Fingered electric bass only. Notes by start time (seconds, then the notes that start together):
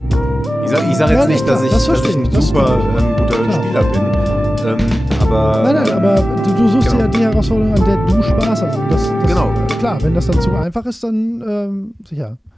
Already playing: B1
0.12 C2
1.73 A#1
2.24 C2
2.36 G1
2.69 G1
3.96 G2
4.28 G1
4.79 G1
4.91 C2
5.10 C#2
5.22 D2
6.83 C2
7.33 D2
7.47 F#1
7.78 G1
9.37 A1
10.02 B1
10.33 C2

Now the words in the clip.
Ich sage sag jetzt nicht, klar, dass, ich, das dass ich ein super ähm, guter klar. Spieler bin, ähm, aber. Nein, nein, ähm, aber du, du suchst genau. ja die Herausforderung, an der du Spaß hast. Und das, das genau. Äh, klar, wenn das dann zu einfach ist, dann ähm, sicher.